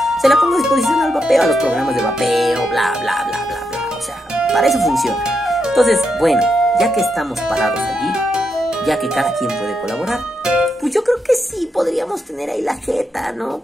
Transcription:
Already playing: cuban tres F5, bansuri A#5
0.24 cuban tres A#4, bansuri D#6
0.45 bansuri C#6 D6
0.64 cuban tres C#5
0.83 cuban tres F5, bansuri A#5
1.03 bansuri G5
1.22 cuban tres E4, bansuri E5
1.41 cuban tres G4
1.60 cuban tres E4
1.80 bansuri G#5
1.99 cuban tres G4
2.18 cuban tres E4, bansuri G5
2.56 cuban tres G#4, bansuri G5
2.72 bansuri G#5
2.95 cuban tres D#5
3.33 cuban tres G#4
3.73 cuban tres A#4
3.91 cuban tres D#5
4.30 cuban tres F4, bansuri F5
4.49 cuban tres G#4
4.68 cuban tres F4
4.88 bansuri A#5
5.07 cuban tres G#4, bansuri G#5
5.26 cuban tres F4
5.46 bansuri F5
5.64 cuban tres A#4, bansuri C#5
6.03 bansuri D#5, cuban tres F5
6.23 bansuri F5
6.41 cuban tres A#4
6.80 cuban tres C#5
6.99 cuban tres F5
7.37 cuban tres E4, bansuri E5 F5
7.57 cuban tres G4
7.76 cuban tres E4, bansuri G5
7.95 bansuri G#5
8.14 cuban tres G4, bansuri G5
8.34 cuban tres E4
8.53 bansuri E5
8.72 cuban tres G#4, bansuri D#5
9.11 cuban tres D#5, bansuri G5
9.15 bansuri F5
9.31 bansuri D#5
9.49 cuban tres G#4
9.88 cuban tres A#4
10.07 cuban tres D#5
10.45 cuban tres F4 C5 F5, bansuri F5

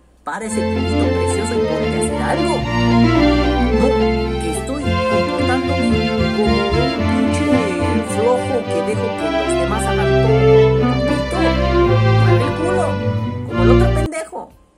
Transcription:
0.49 double bass section F2, cello section A3, violin section A4 C5 A5, viola section A4
0.77 violin section F4 A4 F5
0.91 cello section D4
1.03 cello section C4, violin section A4 C5 A5
1.31 violin section F4 A4 F5
1.46 cello section A#3
1.58 double bass section D#2, cello section A3, violin section D#4 C5 D#5
1.83 violin section F4 A4 F5
2.11 double bass section D2, violin section D4 A#4 D5, viola section F4
2.37 violin section F4 D5 F5
2.64 double bass section A#1, cello section A#3, violin section D4 D5 A#5, viola section F4
2.91 violin section F4 A#4 F5
3.05 cello section E4
3.18 double bass section B1, cello section D4, viola section G4, violin section G4 D5 F5
3.45 violin section F4 B4 G5
3.60 cello section B3
3.72 double bass section C2, cello section A3, violin section A4 C5 A5, viola section A4
4.00 violin section F4 A4 F5
4.28 violin section A4 G5
4.56 violin section G4 E5
4.83 double bass section F2, cello section A3, violin section F4 C5 F5, viola section C5
5.10 double bass section F2, violin section F4 C5 F5
5.25 cello section D4
5.37 double bass section F2, cello section C4, viola section F4, violin section F4 C5 F5
5.64 double bass section F2, violin section F4 C5 F5
5.79 cello section A#3
5.92 double bass section D#2, cello section A3, violin section F4 C5 F5, viola section A4
6.18 double bass section D#2, violin section F4 C5 F5, viola section G4
6.45 double bass section D2, violin section F4 A#4 F5, viola section F4
6.71 double bass section D2, viola section E4, violin section F4 A#4 F5
6.98 double bass section F2, cello section A3, viola section D4, violin section F4 A4 D5
7.25 double bass section F2, violin section F4 A4 D5
7.39 cello section D4
7.51 double bass section F2, cello section C4, violin section F4 A4 D5
7.79 double bass section F2, cello section B3, violin section F4 A4 D5
7.95 cello section A3
8.07 double bass section G2, cello section G3, viola section D4, violin section G4 C5 D5
8.35 double bass section G2, violin section G4 C5 D5
8.64 double bass section G2, viola section B3, violin section G4 B4 D5
8.93 double bass section G2, viola section D4, violin section G4 B4 D5
9.20 double bass section C2, cello section C3, viola section E4, violin section E5 G5
9.48 viola section F4, violin section E5
9.75 viola section G4, violin section D5 G5
10.02 violin section E5
10.29 viola section A4, violin section D5 F5
10.55 violin section B4 E5
10.82 viola section B3, violin section D5
11.08 viola section D4, violin section B4
11.34 double bass section C2, cello section C3, viola section E4, violin section C5
11.61 viola section F4
11.87 double bass section A1, cello section A2, viola section G4, violin section C5
12.28 viola section F4
12.42 double bass section G1, cello section G2, viola section D4, violin section B4
12.97 cello section A2
13.25 cello section B2
13.52 double bass section A#1, cello section A#2, viola section F4, violin section D5
13.80 viola section G4

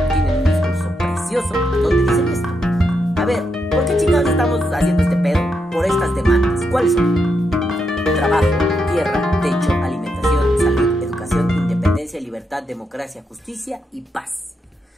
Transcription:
Already playing: upright bass F1, kora D#3 D#5 F5
0.10 kora A#4, balafon G5
0.18 calabash thump
0.27 balafon D5, calabash thump
0.45 upright bass F2, kora D#3, balafon D#5, calabash thump
0.63 kora A#4, calabash click
0.81 calabash click
0.99 upright bass F2, kora F3, calabash thump
1.08 calabash click
1.17 calabash click
1.36 kora C5
1.45 calabash thump
1.53 upright bass C2, kora C4, balafon A#4, calabash click
1.62 calabash click
1.73 balafon G#4
1.90 upright bass C2, balafon F4, kora D5, calabash thump
2.08 upright bass F2, kora A#2, balafon F4, calabash click
2.26 kora A#4
2.35 calabash thump
2.44 calabash click
2.62 kora A#2, upright bass F3
2.80 kora F5, calabash thump, calabash click
2.89 calabash click
3.16 upright bass F2, kora G#2, calabash thump
3.25 calabash click
3.35 calabash click
3.54 kora D#5
3.62 calabash thump
3.71 upright bass D#2, kora D#3, balafon A#4, calabash click
3.80 calabash click
3.90 balafon G#4
4.07 upright bass D#2, balafon F4, kora F5, calabash thump
4.25 upright bass F2, kora D#3, balafon D#4, calabash click
4.44 kora D#4
4.61 calabash click
4.80 kora D#3, upright bass F3
4.98 kora A#4, calabash thump, calabash click
5.07 calabash click
5.34 upright bass F2, kora F3, calabash thump
5.44 calabash click
5.52 calabash click
5.72 kora C5
5.80 calabash thump
5.89 upright bass C2, kora C4, balafon G4, calabash click
5.98 calabash click
6.25 upright bass C2, balafon F4, kora D5, calabash thump
6.43 upright bass F2, kora A#2, calabash click
6.61 kora A#4
6.70 calabash thump
6.79 balafon F4, calabash click
6.97 kora A#2, upright bass F3, balafon D4
7.16 kora F5, calabash thump, calabash click
7.25 calabash click
7.52 upright bass F2, kora G#2, calabash thump
7.61 kora G5
7.70 kora F5, calabash click
7.79 kora D#5
7.88 kora D5
7.97 kora D#5, calabash thump
8.06 upright bass D#2, kora D#3 D5, balafon A#4, calabash click
8.14 kora D#5, calabash click
8.24 balafon G#4, kora D5, calabash click
8.33 kora C5, calabash click
8.42 upright bass D#2, kora A#4, balafon C5, calabash thump
8.52 kora G#4
8.60 upright bass F2, kora D#3 A#4, balafon G4, calabash click
8.70 kora G#4
8.78 kora G4
8.87 kora G#4, calabash thump
8.97 kora A#4
9.05 kora G#4
9.14 kora D#3 G4, upright bass F3
9.23 kora F4, calabash click
9.32 kora G4, calabash thump, calabash click
9.41 kora F4, calabash click
9.50 kora D#4, calabash click
9.60 kora D4, calabash click
9.68 upright bass F2, kora F3, calabash thump
9.78 calabash click
10.06 kora C5
10.14 calabash thump
10.23 upright bass C2, kora C4, balafon A#4, calabash click
10.42 balafon G#4
10.59 upright bass C2, balafon F4, kora D5, calabash thump
10.77 upright bass F2, kora A#2, balafon F4, calabash click
11.13 calabash click
11.31 kora A#2, upright bass F3
11.49 kora F5, calabash thump, calabash click
11.58 calabash click
11.85 upright bass F2, kora G#2, calabash thump
11.94 calabash click

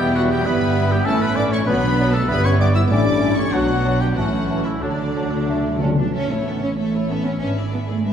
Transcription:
Already playing: double bass section E1, cello section E2, viola section G3 B3, bassoon G3, clarinet B3, violin section E4 G5, oboe G4, flute E5
0.13 french horn section F#3, oboe F#4, violin section F#5
0.29 french horn section G3, oboe G4, violin section G5
0.44 double bass section G1, cello section G2, viola section G3 B3, bassoon G3, french horn section B3, clarinet B3, violin section E4 B5, oboe B4, flute E5
0.91 french horn section G3, oboe G4, violin section G5
1.05 double bass section A1, cello section A2, bassoon E3, french horn section A3, viola section A3 C#4, clarinet C#4, violin section E4 A5, oboe A4, flute E5
1.21 french horn section B3, oboe B4, violin section B5
1.36 bassoon E3, clarinet C#4, french horn section D4, oboe D5, flute E5, violin section D6
1.52 french horn section C#4, oboe C#5, violin section C#6
1.66 double bass section B1, cello section B2, viola section F#3 B3, bassoon F#3, french horn section B3, clarinet B3, violin section B3 D4 B5, oboe B4, flute D5
1.97 bassoon F#3, clarinet B3, flute D5
2.13 french horn section A3, oboe A4, violin section A5
2.28 double bass section G1, cello section G2, viola section G3 B3, bassoon G3, clarinet B3, french horn section B3, violin section B3 E4 B5, oboe B4, flute E5
2.44 french horn section C#4, oboe C#5, violin section C#6
2.60 bassoon G3, clarinet B3, french horn section D4, oboe D5, flute E5, violin section D6
2.75 french horn section E4, oboe E5, violin section E6
2.90 double bass section A1, cello section A2, viola section G3 A3, bassoon G3, clarinet C#4, violin section C#4 E4 D6, french horn section D4, oboe D5, flute E5
3.20 bassoon G3, clarinet C#4, flute E5
3.37 french horn section C#4, oboe C#5, violin section C#6
3.51 double bass section B1, cello section B2, viola section F#3, french horn section F#3, bassoon F#3, violin section B3 D4 F#5, clarinet D4, oboe F#4, flute F#5
3.83 bassoon F#3, clarinet D4, flute F#5
4.00 french horn section G3, oboe G4, violin section G5
4.14 double bass section A1, cello section A2, viola section E3 A3, bassoon E3, french horn section F#3, clarinet C#4, violin section C#4 E4 F#5, oboe F#4, flute A5
4.48 bassoon E3, clarinet C#4, flute A5
4.62 french horn section E3, oboe E4, violin section E5
4.81 double bass section D2, cello section D3, timpani D3, french horn section D3, bassoon F#3, viola section F#3 A3, violin section D4 D5, clarinet D4, oboe D4, flute A5
4.90 timpani D3
4.99 timpani D3
5.06 timpani D3
5.14 timpani D3, bassoon F#3, clarinet D4, flute A5
5.22 timpani D3
5.30 timpani D3
5.38 timpani D3
5.46 timpani D3, bassoon A3, clarinet D4, flute A5
5.53 timpani D3
5.61 timpani D3
5.69 timpani D3
5.76 timpani D3
5.81 timpani D3, bassoon G3, cello section C#4, clarinet D4, flute A5
5.92 timpani D3
5.99 timpani D3, cello section D4
6.13 double bass section A1, cello section C#4, viola section C#4, violin section A4 E5
6.30 cello section A3, viola section E4, violin section C#5
6.45 cello section B3, viola section C#4, violin section A4 E5
6.61 cello section C#4, viola section E4, violin section C#5
6.78 cello section A3, viola section C#4, violin section A4 E5
6.94 viola section E4, violin section C#5
7.10 cello section B3, viola section C#4, violin section A4 E5
7.25 cello section C#4, viola section E4, violin section C#5
7.41 double bass section G#1, cello section C#4, viola section D4, violin section B4 E5
7.57 viola section E4, violin section G#4 D5
7.72 cello section B3, viola section D4, violin section B4 E5
7.87 cello section A3, viola section E4, violin section G#4 D5
8.03 cello section G#3, viola section D4, violin section B4 E5

